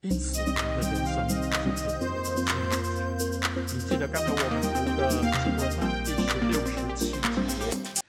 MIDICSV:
0, 0, Header, 1, 9, 480
1, 0, Start_track
1, 0, Key_signature, -3, "minor"
1, 0, Tempo, 476190
1, 105, Time_signature, 4, 2, 24, 8
1, 8071, End_track
2, 0, Start_track
2, 0, Title_t, "Synth texture"
2, 0, Program_c, 0, 99
2, 105, Note_on_c, 0, 91, 82
2, 7795, Note_off_c, 0, 91, 0
2, 8071, End_track
3, 0, Start_track
3, 0, Title_t, "Supersaw synth"
3, 0, Program_c, 1, 81
3, 346, Note_on_c, 1, 75, 105
3, 824, Note_on_c, 1, 79, 106
3, 840, Note_off_c, 1, 75, 0
3, 1064, Note_on_c, 1, 77, 105
3, 1072, Note_off_c, 1, 79, 0
3, 1304, Note_on_c, 1, 75, 106
3, 1312, Note_off_c, 1, 77, 0
3, 2024, Note_on_c, 1, 72, 99
3, 2046, Note_off_c, 1, 75, 0
3, 2492, Note_off_c, 1, 72, 0
3, 2504, Note_on_c, 1, 72, 85
3, 3424, Note_off_c, 1, 72, 0
3, 4185, Note_on_c, 1, 75, 104
3, 4664, Note_on_c, 1, 79, 117
3, 4679, Note_off_c, 1, 75, 0
3, 5269, Note_on_c, 1, 77, 104
3, 5287, Note_off_c, 1, 79, 0
3, 5599, Note_off_c, 1, 77, 0
3, 5625, Note_on_c, 1, 75, 89
3, 5733, Note_off_c, 1, 75, 0
3, 5865, Note_on_c, 1, 79, 111
3, 6107, Note_on_c, 1, 74, 85
3, 6112, Note_off_c, 1, 79, 0
3, 7025, Note_off_c, 1, 74, 0
3, 8025, Note_on_c, 1, 79, 102
3, 8071, Note_off_c, 1, 79, 0
3, 8071, End_track
4, 0, Start_track
4, 0, Title_t, "Synth stab"
4, 0, Program_c, 2, 62
4, 105, Note_on_c, 2, 55, 78
4, 105, Note_on_c, 2, 60, 74
4, 105, Note_on_c, 2, 62, 70
4, 105, Note_on_c, 2, 63, 75
4, 105, Note_on_c, 2, 72, 90
4, 440, Note_off_c, 2, 55, 0
4, 440, Note_off_c, 2, 60, 0
4, 440, Note_off_c, 2, 62, 0
4, 440, Note_off_c, 2, 63, 0
4, 440, Note_off_c, 2, 72, 0
4, 470, Note_on_c, 2, 55, 93
4, 470, Note_on_c, 2, 60, 85
4, 470, Note_on_c, 2, 62, 88
4, 470, Note_on_c, 2, 63, 87
4, 470, Note_on_c, 2, 74, 107
4, 536, Note_off_c, 2, 55, 0
4, 536, Note_off_c, 2, 60, 0
4, 536, Note_off_c, 2, 62, 0
4, 536, Note_off_c, 2, 63, 0
4, 536, Note_off_c, 2, 74, 0
4, 825, Note_on_c, 2, 62, 76
4, 825, Note_on_c, 2, 72, 94
4, 826, Note_on_c, 2, 55, 84
4, 826, Note_on_c, 2, 60, 75
4, 826, Note_on_c, 2, 63, 80
4, 897, Note_off_c, 2, 55, 0
4, 897, Note_off_c, 2, 60, 0
4, 897, Note_off_c, 2, 62, 0
4, 897, Note_off_c, 2, 63, 0
4, 897, Note_off_c, 2, 72, 0
4, 1305, Note_on_c, 2, 55, 84
4, 1305, Note_on_c, 2, 60, 76
4, 1305, Note_on_c, 2, 63, 78
4, 1305, Note_on_c, 2, 72, 93
4, 1639, Note_off_c, 2, 63, 0
4, 1640, Note_off_c, 2, 55, 0
4, 1640, Note_off_c, 2, 60, 0
4, 1640, Note_off_c, 2, 72, 0
4, 1669, Note_on_c, 2, 63, 83
4, 1670, Note_on_c, 2, 55, 89
4, 1670, Note_on_c, 2, 60, 85
4, 1670, Note_on_c, 2, 62, 88
4, 1670, Note_on_c, 2, 74, 101
4, 1775, Note_off_c, 2, 55, 0
4, 1775, Note_off_c, 2, 60, 0
4, 1775, Note_off_c, 2, 62, 0
4, 1775, Note_off_c, 2, 63, 0
4, 1775, Note_off_c, 2, 74, 0
4, 2024, Note_on_c, 2, 60, 80
4, 2024, Note_on_c, 2, 65, 73
4, 2024, Note_on_c, 2, 70, 89
4, 2359, Note_off_c, 2, 60, 0
4, 2359, Note_off_c, 2, 65, 0
4, 2359, Note_off_c, 2, 70, 0
4, 2389, Note_on_c, 2, 60, 97
4, 2389, Note_on_c, 2, 65, 90
4, 2389, Note_on_c, 2, 72, 107
4, 2455, Note_off_c, 2, 60, 0
4, 2455, Note_off_c, 2, 65, 0
4, 2455, Note_off_c, 2, 72, 0
4, 2744, Note_on_c, 2, 60, 84
4, 2744, Note_on_c, 2, 65, 79
4, 2744, Note_on_c, 2, 70, 93
4, 2816, Note_off_c, 2, 60, 0
4, 2816, Note_off_c, 2, 65, 0
4, 2816, Note_off_c, 2, 70, 0
4, 3224, Note_on_c, 2, 60, 87
4, 3225, Note_on_c, 2, 65, 77
4, 3225, Note_on_c, 2, 70, 93
4, 3559, Note_off_c, 2, 60, 0
4, 3559, Note_off_c, 2, 65, 0
4, 3559, Note_off_c, 2, 70, 0
4, 3589, Note_on_c, 2, 60, 90
4, 3589, Note_on_c, 2, 65, 82
4, 3589, Note_on_c, 2, 72, 101
4, 3695, Note_off_c, 2, 60, 0
4, 3695, Note_off_c, 2, 65, 0
4, 3695, Note_off_c, 2, 72, 0
4, 3944, Note_on_c, 2, 58, 73
4, 3944, Note_on_c, 2, 62, 75
4, 3944, Note_on_c, 2, 63, 74
4, 3944, Note_on_c, 2, 70, 84
4, 3945, Note_on_c, 2, 55, 80
4, 4279, Note_off_c, 2, 55, 0
4, 4279, Note_off_c, 2, 58, 0
4, 4279, Note_off_c, 2, 62, 0
4, 4279, Note_off_c, 2, 63, 0
4, 4279, Note_off_c, 2, 70, 0
4, 4308, Note_on_c, 2, 55, 97
4, 4308, Note_on_c, 2, 58, 84
4, 4308, Note_on_c, 2, 62, 85
4, 4308, Note_on_c, 2, 63, 90
4, 4308, Note_on_c, 2, 72, 106
4, 4375, Note_off_c, 2, 55, 0
4, 4375, Note_off_c, 2, 58, 0
4, 4375, Note_off_c, 2, 62, 0
4, 4375, Note_off_c, 2, 63, 0
4, 4375, Note_off_c, 2, 72, 0
4, 4663, Note_on_c, 2, 55, 85
4, 4663, Note_on_c, 2, 58, 78
4, 4663, Note_on_c, 2, 62, 78
4, 4663, Note_on_c, 2, 63, 80
4, 4663, Note_on_c, 2, 70, 94
4, 4735, Note_off_c, 2, 55, 0
4, 4735, Note_off_c, 2, 58, 0
4, 4736, Note_off_c, 2, 62, 0
4, 4736, Note_off_c, 2, 63, 0
4, 4736, Note_off_c, 2, 70, 0
4, 5144, Note_on_c, 2, 55, 87
4, 5144, Note_on_c, 2, 58, 75
4, 5144, Note_on_c, 2, 62, 79
4, 5144, Note_on_c, 2, 63, 78
4, 5144, Note_on_c, 2, 70, 95
4, 5479, Note_off_c, 2, 55, 0
4, 5479, Note_off_c, 2, 58, 0
4, 5479, Note_off_c, 2, 62, 0
4, 5479, Note_off_c, 2, 63, 0
4, 5479, Note_off_c, 2, 70, 0
4, 5509, Note_on_c, 2, 55, 96
4, 5509, Note_on_c, 2, 58, 85
4, 5509, Note_on_c, 2, 62, 87
4, 5509, Note_on_c, 2, 63, 86
4, 5509, Note_on_c, 2, 72, 101
4, 5615, Note_off_c, 2, 55, 0
4, 5615, Note_off_c, 2, 58, 0
4, 5615, Note_off_c, 2, 62, 0
4, 5615, Note_off_c, 2, 63, 0
4, 5615, Note_off_c, 2, 72, 0
4, 5864, Note_on_c, 2, 55, 82
4, 5864, Note_on_c, 2, 58, 75
4, 5864, Note_on_c, 2, 62, 71
4, 5864, Note_on_c, 2, 65, 73
4, 5864, Note_on_c, 2, 70, 87
4, 6199, Note_off_c, 2, 55, 0
4, 6199, Note_off_c, 2, 58, 0
4, 6199, Note_off_c, 2, 62, 0
4, 6199, Note_off_c, 2, 65, 0
4, 6199, Note_off_c, 2, 70, 0
4, 6230, Note_on_c, 2, 55, 96
4, 6230, Note_on_c, 2, 58, 86
4, 6230, Note_on_c, 2, 62, 84
4, 6230, Note_on_c, 2, 65, 88
4, 6230, Note_on_c, 2, 72, 106
4, 6296, Note_off_c, 2, 55, 0
4, 6296, Note_off_c, 2, 58, 0
4, 6296, Note_off_c, 2, 62, 0
4, 6296, Note_off_c, 2, 65, 0
4, 6296, Note_off_c, 2, 72, 0
4, 6584, Note_on_c, 2, 55, 83
4, 6584, Note_on_c, 2, 65, 79
4, 6585, Note_on_c, 2, 58, 78
4, 6585, Note_on_c, 2, 62, 79
4, 6585, Note_on_c, 2, 70, 98
4, 6656, Note_off_c, 2, 55, 0
4, 6656, Note_off_c, 2, 58, 0
4, 6656, Note_off_c, 2, 62, 0
4, 6656, Note_off_c, 2, 65, 0
4, 6656, Note_off_c, 2, 70, 0
4, 7065, Note_on_c, 2, 55, 85
4, 7065, Note_on_c, 2, 58, 76
4, 7065, Note_on_c, 2, 62, 80
4, 7065, Note_on_c, 2, 65, 77
4, 7065, Note_on_c, 2, 70, 96
4, 7399, Note_off_c, 2, 62, 0
4, 7400, Note_off_c, 2, 55, 0
4, 7400, Note_off_c, 2, 58, 0
4, 7400, Note_off_c, 2, 65, 0
4, 7400, Note_off_c, 2, 70, 0
4, 7429, Note_on_c, 2, 55, 91
4, 7429, Note_on_c, 2, 58, 82
4, 7429, Note_on_c, 2, 62, 88
4, 7429, Note_on_c, 2, 65, 87
4, 7429, Note_on_c, 2, 72, 105
4, 7535, Note_off_c, 2, 55, 0
4, 7535, Note_off_c, 2, 58, 0
4, 7535, Note_off_c, 2, 62, 0
4, 7535, Note_off_c, 2, 65, 0
4, 7535, Note_off_c, 2, 72, 0
4, 7785, Note_on_c, 2, 55, 83
4, 7785, Note_on_c, 2, 60, 76
4, 7785, Note_on_c, 2, 62, 73
4, 7785, Note_on_c, 2, 63, 73
4, 7785, Note_on_c, 2, 72, 89
4, 8071, Note_off_c, 2, 55, 0
4, 8071, Note_off_c, 2, 60, 0
4, 8071, Note_off_c, 2, 62, 0
4, 8071, Note_off_c, 2, 63, 0
4, 8071, Note_off_c, 2, 72, 0
4, 8071, End_track
5, 0, Start_track
5, 0, Title_t, "Synth pluck"
5, 0, Program_c, 3, 84
5, 3944, Note_on_c, 3, 60, 98
5, 4015, Note_off_c, 3, 60, 0
5, 4308, Note_on_c, 3, 60, 77
5, 4407, Note_off_c, 3, 60, 0
5, 4549, Note_on_c, 3, 58, 99
5, 4647, Note_off_c, 3, 58, 0
5, 4788, Note_on_c, 3, 60, 75
5, 4886, Note_off_c, 3, 60, 0
5, 4903, Note_on_c, 3, 60, 99
5, 4974, Note_off_c, 3, 60, 0
5, 5028, Note_on_c, 3, 67, 72
5, 5094, Note_off_c, 3, 67, 0
5, 5268, Note_on_c, 3, 58, 73
5, 5367, Note_off_c, 3, 58, 0
5, 5384, Note_on_c, 3, 48, 84
5, 5490, Note_off_c, 3, 48, 0
5, 5508, Note_on_c, 3, 60, 74
5, 5548, Note_off_c, 3, 60, 0
5, 5624, Note_on_c, 3, 48, 77
5, 5730, Note_off_c, 3, 48, 0
5, 5864, Note_on_c, 3, 60, 103
5, 5935, Note_off_c, 3, 60, 0
5, 6229, Note_on_c, 3, 60, 76
5, 6327, Note_off_c, 3, 60, 0
5, 6469, Note_on_c, 3, 58, 104
5, 6567, Note_off_c, 3, 58, 0
5, 6709, Note_on_c, 3, 60, 76
5, 6807, Note_off_c, 3, 60, 0
5, 6825, Note_on_c, 3, 60, 95
5, 6895, Note_off_c, 3, 60, 0
5, 6949, Note_on_c, 3, 67, 70
5, 7015, Note_off_c, 3, 67, 0
5, 7189, Note_on_c, 3, 72, 75
5, 7228, Note_off_c, 3, 72, 0
5, 7304, Note_on_c, 3, 58, 102
5, 7375, Note_off_c, 3, 58, 0
5, 7428, Note_on_c, 3, 60, 77
5, 7527, Note_off_c, 3, 60, 0
5, 7543, Note_on_c, 3, 60, 76
5, 7615, Note_off_c, 3, 60, 0
5, 7668, Note_on_c, 3, 67, 79
5, 7734, Note_off_c, 3, 67, 0
5, 7783, Note_on_c, 3, 60, 103
5, 7855, Note_off_c, 3, 60, 0
5, 8071, End_track
6, 0, Start_track
6, 0, Title_t, "Analog synth pad"
6, 0, Program_c, 4, 89
6, 105, Note_on_c, 4, 48, 78
6, 105, Note_on_c, 4, 51, 74
6, 105, Note_on_c, 4, 60, 70
6, 105, Note_on_c, 4, 72, 71
6, 106, Note_on_c, 4, 67, 83
6, 2005, Note_off_c, 4, 51, 0
6, 2006, Note_off_c, 4, 48, 0
6, 2006, Note_off_c, 4, 67, 0
6, 2006, Note_off_c, 4, 72, 0
6, 2024, Note_on_c, 4, 58, 82
6, 2024, Note_on_c, 4, 65, 88
6, 3907, Note_off_c, 4, 60, 0
6, 3925, Note_off_c, 4, 58, 0
6, 3925, Note_off_c, 4, 65, 0
6, 3944, Note_on_c, 4, 65, 74
6, 3945, Note_on_c, 4, 51, 82
6, 3945, Note_on_c, 4, 58, 72
6, 3945, Note_on_c, 4, 67, 89
6, 5845, Note_off_c, 4, 51, 0
6, 5845, Note_off_c, 4, 65, 0
6, 7746, Note_off_c, 4, 58, 0
6, 7746, Note_off_c, 4, 67, 0
6, 7784, Note_on_c, 4, 74, 87
6, 7785, Note_on_c, 4, 36, 81
6, 7785, Note_on_c, 4, 48, 72
6, 7785, Note_on_c, 4, 51, 75
6, 7785, Note_on_c, 4, 67, 74
6, 8071, Note_off_c, 4, 36, 0
6, 8071, Note_off_c, 4, 48, 0
6, 8071, Note_off_c, 4, 51, 0
6, 8071, Note_off_c, 4, 67, 0
6, 8071, Note_off_c, 4, 74, 0
6, 8071, End_track
7, 0, Start_track
7, 0, Title_t, "Detuned saw bass"
7, 0, Program_c, 5, 39
7, 104, Note_on_c, 5, 36, 89
7, 2001, Note_off_c, 5, 36, 0
7, 2024, Note_on_c, 5, 41, 87
7, 3921, Note_off_c, 5, 41, 0
7, 3945, Note_on_c, 5, 39, 91
7, 5842, Note_off_c, 5, 39, 0
7, 5864, Note_on_c, 5, 34, 89
7, 7761, Note_off_c, 5, 34, 0
7, 8071, End_track
8, 0, Start_track
8, 0, Title_t, "Reverse cymbal"
8, 0, Program_c, 6, 119
8, 6824, Note_on_c, 6, 60, 71
8, 7784, Note_off_c, 6, 60, 0
8, 8071, End_track
9, 0, Start_track
9, 0, Title_t, "Drums"
9, 106, Note_on_c, 9, 82, 40
9, 207, Note_off_c, 9, 82, 0
9, 340, Note_on_c, 9, 82, 84
9, 441, Note_off_c, 9, 82, 0
9, 470, Note_on_c, 9, 82, 47
9, 571, Note_off_c, 9, 82, 0
9, 582, Note_on_c, 9, 39, 118
9, 589, Note_on_c, 9, 82, 34
9, 683, Note_off_c, 9, 39, 0
9, 690, Note_off_c, 9, 82, 0
9, 829, Note_on_c, 9, 82, 88
9, 929, Note_off_c, 9, 82, 0
9, 956, Note_on_c, 9, 82, 48
9, 1057, Note_off_c, 9, 82, 0
9, 1061, Note_on_c, 9, 82, 36
9, 1162, Note_off_c, 9, 82, 0
9, 1303, Note_on_c, 9, 82, 92
9, 1404, Note_off_c, 9, 82, 0
9, 1433, Note_on_c, 9, 82, 46
9, 1534, Note_off_c, 9, 82, 0
9, 1542, Note_on_c, 9, 39, 118
9, 1551, Note_on_c, 9, 82, 32
9, 1643, Note_off_c, 9, 39, 0
9, 1652, Note_off_c, 9, 82, 0
9, 1782, Note_on_c, 9, 82, 81
9, 1883, Note_off_c, 9, 82, 0
9, 1903, Note_on_c, 9, 82, 49
9, 2004, Note_off_c, 9, 82, 0
9, 2025, Note_on_c, 9, 82, 36
9, 2126, Note_off_c, 9, 82, 0
9, 2263, Note_on_c, 9, 82, 93
9, 2364, Note_off_c, 9, 82, 0
9, 2385, Note_on_c, 9, 82, 53
9, 2485, Note_off_c, 9, 82, 0
9, 2496, Note_on_c, 9, 82, 36
9, 2502, Note_on_c, 9, 39, 116
9, 2597, Note_off_c, 9, 82, 0
9, 2603, Note_off_c, 9, 39, 0
9, 2742, Note_on_c, 9, 39, 60
9, 2743, Note_on_c, 9, 82, 81
9, 2843, Note_off_c, 9, 39, 0
9, 2844, Note_off_c, 9, 82, 0
9, 2863, Note_on_c, 9, 82, 52
9, 2964, Note_off_c, 9, 82, 0
9, 2981, Note_on_c, 9, 82, 34
9, 3082, Note_off_c, 9, 82, 0
9, 3221, Note_on_c, 9, 82, 98
9, 3321, Note_off_c, 9, 82, 0
9, 3348, Note_on_c, 9, 82, 52
9, 3449, Note_off_c, 9, 82, 0
9, 3461, Note_on_c, 9, 82, 37
9, 3462, Note_on_c, 9, 39, 124
9, 3562, Note_off_c, 9, 39, 0
9, 3562, Note_off_c, 9, 82, 0
9, 3709, Note_on_c, 9, 82, 90
9, 3810, Note_off_c, 9, 82, 0
9, 3824, Note_on_c, 9, 82, 45
9, 3925, Note_off_c, 9, 82, 0
9, 3940, Note_on_c, 9, 82, 42
9, 4040, Note_off_c, 9, 82, 0
9, 4186, Note_on_c, 9, 82, 92
9, 4287, Note_off_c, 9, 82, 0
9, 4307, Note_on_c, 9, 82, 51
9, 4408, Note_off_c, 9, 82, 0
9, 4422, Note_on_c, 9, 39, 116
9, 4427, Note_on_c, 9, 82, 39
9, 4522, Note_off_c, 9, 39, 0
9, 4527, Note_off_c, 9, 82, 0
9, 4661, Note_on_c, 9, 82, 78
9, 4762, Note_off_c, 9, 82, 0
9, 4790, Note_on_c, 9, 82, 54
9, 4891, Note_off_c, 9, 82, 0
9, 4909, Note_on_c, 9, 82, 34
9, 5010, Note_off_c, 9, 82, 0
9, 5145, Note_on_c, 9, 82, 96
9, 5246, Note_off_c, 9, 82, 0
9, 5264, Note_on_c, 9, 82, 49
9, 5365, Note_off_c, 9, 82, 0
9, 5378, Note_on_c, 9, 82, 40
9, 5382, Note_on_c, 9, 39, 118
9, 5478, Note_off_c, 9, 82, 0
9, 5483, Note_off_c, 9, 39, 0
9, 5630, Note_on_c, 9, 82, 91
9, 5731, Note_off_c, 9, 82, 0
9, 5751, Note_on_c, 9, 82, 57
9, 5852, Note_off_c, 9, 82, 0
9, 5861, Note_on_c, 9, 82, 39
9, 5961, Note_off_c, 9, 82, 0
9, 6102, Note_on_c, 9, 82, 97
9, 6203, Note_off_c, 9, 82, 0
9, 6226, Note_on_c, 9, 82, 54
9, 6327, Note_off_c, 9, 82, 0
9, 6340, Note_on_c, 9, 82, 40
9, 6342, Note_on_c, 9, 39, 110
9, 6441, Note_off_c, 9, 82, 0
9, 6443, Note_off_c, 9, 39, 0
9, 6582, Note_on_c, 9, 39, 57
9, 6582, Note_on_c, 9, 82, 89
9, 6682, Note_off_c, 9, 39, 0
9, 6683, Note_off_c, 9, 82, 0
9, 6713, Note_on_c, 9, 82, 54
9, 6813, Note_off_c, 9, 82, 0
9, 6826, Note_on_c, 9, 82, 36
9, 6927, Note_off_c, 9, 82, 0
9, 7062, Note_on_c, 9, 82, 103
9, 7163, Note_off_c, 9, 82, 0
9, 7192, Note_on_c, 9, 82, 47
9, 7293, Note_off_c, 9, 82, 0
9, 7296, Note_on_c, 9, 82, 38
9, 7302, Note_on_c, 9, 39, 116
9, 7396, Note_off_c, 9, 82, 0
9, 7403, Note_off_c, 9, 39, 0
9, 7550, Note_on_c, 9, 82, 94
9, 7651, Note_off_c, 9, 82, 0
9, 7671, Note_on_c, 9, 82, 51
9, 7772, Note_off_c, 9, 82, 0
9, 7780, Note_on_c, 9, 54, 78
9, 7783, Note_on_c, 9, 42, 51
9, 7783, Note_on_c, 9, 82, 39
9, 7784, Note_on_c, 9, 36, 107
9, 7881, Note_off_c, 9, 54, 0
9, 7883, Note_off_c, 9, 82, 0
9, 7884, Note_off_c, 9, 42, 0
9, 7885, Note_off_c, 9, 36, 0
9, 7908, Note_on_c, 9, 38, 41
9, 7908, Note_on_c, 9, 42, 26
9, 8008, Note_off_c, 9, 38, 0
9, 8009, Note_off_c, 9, 42, 0
9, 8019, Note_on_c, 9, 82, 84
9, 8023, Note_on_c, 9, 46, 100
9, 8025, Note_on_c, 9, 38, 38
9, 8032, Note_on_c, 9, 54, 71
9, 8071, Note_off_c, 9, 38, 0
9, 8071, Note_off_c, 9, 46, 0
9, 8071, Note_off_c, 9, 54, 0
9, 8071, Note_off_c, 9, 82, 0
9, 8071, End_track
0, 0, End_of_file